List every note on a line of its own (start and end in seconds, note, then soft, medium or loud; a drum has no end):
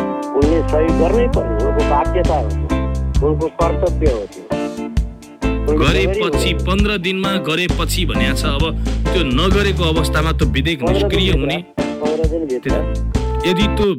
0.00 0.10 G3 medium
0.00 0.11 C4 medium
0.00 0.18 C4 medium
0.00 0.45 D4 loud
0.00 0.11 E4 medium
0.00 0.18 E4 medium
0.00 0.18 G4 medium
0.00 0.18 C5 loud
0.23 closed hi-hat medium
0.42 0.82 G1 medium
0.42 1.37 C4 loud
0.42 kick loud
0.42 snare loud
0.42 closed hi-hat medium
0.68 closed hi-hat medium
0.87 1.28 G#1 medium
0.87 1.01 G3 medium
0.87 1.08 C4 medium
0.87 1.02 C4 medium
0.87 1.08 E4 medium
0.87 1.02 E4 medium
0.87 1.09 G4 medium
0.87 1.09 C5 loud
0.87 open hi-hat medium
0.87 high conga medium
0.87 low conga medium
1.13 1.23 G3 medium
1.13 1.22 C4 medium
1.13 1.22 E4 medium
1.13 closed hi-hat medium
1.13 high conga medium
1.33 1.95 A1 medium
1.33 2.71 E4 loud
1.33 kick loud
1.33 closed hi-hat medium
1.33 low conga medium
1.60 closed hi-hat medium
1.78 1.99 C4 medium
1.78 1.93 C4 medium
1.78 2.00 E4 medium
1.78 1.93 E4 medium
1.78 2.00 A4 medium
1.78 1.93 A4 medium
1.78 2.00 C5 loud
1.78 snare medium
1.78 closed hi-hat medium
1.78 low conga medium
2.05 2.22 A1 medium
2.05 closed hi-hat medium
2.25 2.64 D2 medium
2.25 kick loud
2.25 snare loud
2.25 closed hi-hat loud
2.50 closed hi-hat medium
2.69 3.10 C2 medium
2.69 2.90 C4 medium
2.69 2.83 C4 medium
2.69 2.91 E4 medium
2.69 2.84 E4 loud
2.69 2.91 A4 medium
2.69 2.84 A4 medium
2.69 2.91 C5 loud
2.69 closed hi-hat medium
2.95 closed hi-hat soft
3.15 3.38 D2 loud
3.15 kick loud
3.15 closed hi-hat medium
3.15 low conga medium
3.41 closed hi-hat medium
3.60 3.83 C2 loud
3.60 3.81 D4 medium
3.60 3.74 D4 medium
3.60 3.81 F4 medium
3.60 3.75 F4 medium
3.60 3.82 A4 medium
3.60 3.75 A4 medium
3.60 3.82 D5 loud
3.60 closed hi-hat medium
3.60 low conga medium
3.87 4.04 B1 medium
3.87 closed hi-hat medium
4.06 kick loud
4.06 snare loud
4.06 closed hi-hat medium
4.32 closed hi-hat medium
4.50 4.72 D4 medium
4.50 4.65 D4 medium
4.50 4.72 F4 medium
4.50 4.66 F4 loud
4.50 4.72 A4 medium
4.50 4.66 A4 loud
4.50 4.72 D5 loud
4.50 open hi-hat medium
4.50 high conga medium
4.50 low conga medium
4.77 4.86 D4 medium
4.77 4.86 F4 medium
4.77 4.85 A4 medium
4.77 closed hi-hat medium
4.77 high conga medium
4.97 kick loud
4.97 closed hi-hat medium
4.97 low conga medium
5.22 closed hi-hat medium
5.41 5.82 A1 loud
5.41 5.63 C4 medium
5.41 5.56 C4 medium
5.41 5.63 E4 medium
5.41 5.56 E4 medium
5.41 5.63 A4 medium
5.41 5.57 A4 loud
5.41 5.63 C5 loud
5.41 closed hi-hat medium
5.41 low conga medium
5.68 closed hi-hat soft
5.87 6.10 B1 medium
5.87 kick loud
5.87 snare loud
5.87 closed hi-hat loud
6.14 closed hi-hat medium
6.32 6.73 C2 loud
6.32 6.54 C4 medium
6.32 6.46 C4 medium
6.32 6.54 E4 medium
6.32 6.47 E4 medium
6.32 6.54 A4 medium
6.32 6.47 A4 loud
6.32 6.55 C5 loud
6.32 closed hi-hat medium
6.59 closed hi-hat soft
6.79 kick loud
6.79 closed hi-hat loud
6.79 low conga medium
7.05 closed hi-hat soft
7.23 7.37 G3 medium
7.23 7.45 C4 medium
7.23 7.37 C4 medium
7.23 7.45 E4 medium
7.23 7.38 E4 medium
7.23 7.45 G4 medium
7.23 7.45 C5 loud
7.23 closed hi-hat medium
7.23 low conga medium
7.50 closed hi-hat medium
7.69 8.09 G1 medium
7.69 kick loud
7.69 snare loud
7.69 closed hi-hat medium
7.95 closed hi-hat medium
8.14 8.55 G#1 medium
8.14 8.29 G3 medium
8.14 8.36 C4 medium
8.14 8.29 C4 medium
8.14 8.36 E4 medium
8.14 8.29 E4 medium
8.14 8.36 G4 medium
8.14 8.36 C5 loud
8.14 open hi-hat medium
8.14 high conga medium
8.14 low conga medium
8.40 8.50 G3 soft
8.40 8.50 C4 soft
8.40 8.49 E4 medium
8.40 closed hi-hat medium
8.40 high conga medium
8.60 9.22 A1 medium
8.60 kick loud
8.60 closed hi-hat medium
8.60 low conga medium
8.86 snare medium
8.86 closed hi-hat medium
9.05 9.27 C4 loud
9.05 9.19 C4 medium
9.05 9.27 E4 medium
9.05 9.19 E4 medium
9.05 9.27 A4 medium
9.05 9.20 A4 medium
9.05 9.27 C5 loud
9.05 snare medium
9.05 closed hi-hat medium
9.05 low conga medium
9.31 9.49 A1 medium
9.31 closed hi-hat medium
9.51 9.91 D2 medium
9.51 kick loud
9.51 snare loud
9.51 closed hi-hat medium
9.77 closed hi-hat medium
9.95 10.36 C2 medium
9.95 10.17 C4 medium
9.95 10.10 C4 medium
9.95 10.17 E4 medium
9.95 10.10 E4 medium
9.95 10.17 A4 medium
9.95 10.10 A4 medium
9.95 10.18 C5 medium
9.95 closed hi-hat medium
10.22 closed hi-hat soft
10.41 10.65 D2 loud
10.41 kick loud
10.41 closed hi-hat loud
10.41 low conga medium
10.68 closed hi-hat medium
10.86 11.10 C2 medium
10.86 11.08 D4 medium
10.86 11.01 D4 medium
10.86 11.08 F4 medium
10.86 11.01 F4 medium
10.86 11.09 A4 medium
10.86 11.01 A4 medium
10.86 11.09 D5 medium
10.86 closed hi-hat medium
10.86 low conga medium
11.13 11.31 B1 medium
11.13 closed hi-hat medium
11.33 kick loud
11.78 11.99 D4 loud
11.78 11.91 D4 medium
11.78 11.99 F4 medium
11.78 11.92 F4 medium
11.78 12.00 A4 medium
11.78 11.92 A4 medium
11.78 12.00 D5 loud
11.78 snare loud
11.78 high conga medium
11.78 low conga medium
12.03 12.13 D4 soft
12.03 12.13 F4 medium
12.03 12.12 A4 medium
12.03 snare loud
12.03 high conga medium
12.23 kick loud
12.23 closed hi-hat loud
12.23 low conga medium
12.50 closed hi-hat medium
12.68 13.09 A1 medium
12.68 12.90 C4 medium
12.68 12.82 C4 medium
12.68 12.90 E4 medium
12.68 12.83 E4 medium
12.68 12.90 A4 medium
12.68 12.83 A4 medium
12.68 12.91 C5 loud
12.68 closed hi-hat medium
12.68 low conga medium
12.95 closed hi-hat medium
13.15 13.37 B1 medium
13.15 13.84 A4 loud
13.15 kick loud
13.15 snare loud
13.15 closed hi-hat loud
13.40 closed hi-hat medium
13.60 13.84 C2 loud
13.60 13.81 C4 medium
13.60 13.74 C4 medium
13.60 13.81 E4 medium
13.60 13.74 E4 medium
13.60 13.82 A4 medium
13.60 13.74 A4 medium
13.60 13.82 C5 loud
13.60 closed hi-hat medium